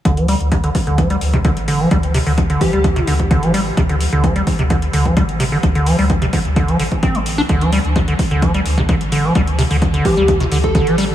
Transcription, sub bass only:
\new Staff \with { instrumentName = "Sub bass" } { \clef bass \time 4/4 \key d \minor \tempo 4 = 129 d,8. d,8. r16 d,8. d,8. a,,8. | d,8. d,8. r16 d,8. d,8. a,,8. | d,8. d,8. r16 d,8. d,8. a,,8. | d,8. d,8. r16 d,8. a,,16 r8 a,,8. |
d,8. d,8. r16 d,8. d,8. a,,8. | d,8. d,8. r16 d,8. d,8. a,,8. | }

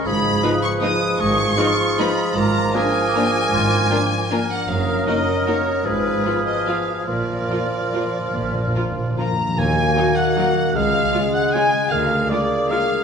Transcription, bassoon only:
\new Staff \with { instrumentName = "Bassoon" } { \clef bass \time 3/4 \key bes \phrygian \tempo 4 = 152 f2.~ | f2. | f2.~ | f2~ f8 r8 |
ges2. | f2. | f2.~ | f2~ f8 r8 |
bes2. | aes2. | bes2. | }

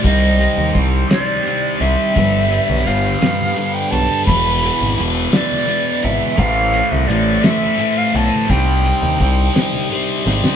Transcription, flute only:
\new Staff \with { instrumentName = "Flute" } { \time 6/8 \key c \major \tempo 4. = 57 ees''4 r8 d''4 e''8~ | e''4 f''4~ f''16 g''16 a''8 | b''4 r8 d''4 e''8 | f''8. e''16 d''8 e''8. f''16 a''8 |
g''2 r4 | }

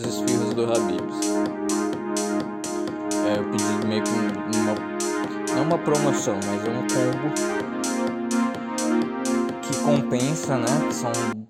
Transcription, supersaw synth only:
\new Staff \with { instrumentName = "Supersaw synth" } { \time 4/4 \key f \minor \tempo 4 = 127 <aes ees' f'>16 <aes ees' f'>8 <aes ees' f'>16 <aes ees' f'>16 r16 <aes ees' f'>16 r16 <aes ees' f'>16 <aes ees' f'>8 <aes ees' f'>16 <aes ees' g'>8 <aes ees' f'>16 r16 | <aes ees' f'>16 <aes ees' f'>8 <aes ees' f'>16 <aes ees' f'>16 r16 <aes ees' f'>16 r16 <aes ees' f'>16 <aes ees' f'>8 <aes ees' f'>16 <aes ees' g'>8 <aes ees' f'>16 r16 | <aes ees' f'>16 <aes ees' f'>8 <aes ees' f'>16 <aes ees' f'>16 r16 <aes ees' f'>16 r16 <aes ees' f'>16 <aes ees' f'>8 <aes ees' f'>16 <aes ees' g'>8 <aes ees' f'>16 r16 | <aes ees' f'>16 <aes ees' f'>8 <aes ees' f'>16 <aes ees' f'>16 r16 <aes ees' f'>16 r16 <aes ees' f'>16 <aes ees' f'>16 <aes ees' f'>16 r16 <aes ees' f'>8 <aes ees' f'>16 <aes ees' g'>16 |
<bes c' f'>16 <bes c' f'>8 <bes c' f'>16 <bes c' f'>16 r16 <bes c' f'>16 r16 <bes c' f'>16 <bes c' ees'>8 <bes c' f'>16 <bes c' g'>8 <bes c' f'>16 r16 | <bes c' f'>16 <bes c' f'>8 <bes c' f'>16 <bes c' f'>16 r16 <bes c' f'>16 r16 <bes c' f'>16 <bes c' ees'>8 <bes c' f'>16 <bes c' g'>8 <bes c' f'>16 r16 | }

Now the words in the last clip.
esfirras do Habib's. É, eu pedi meio que numa. Não uma promoção, mas um combo que compensa, né? Que são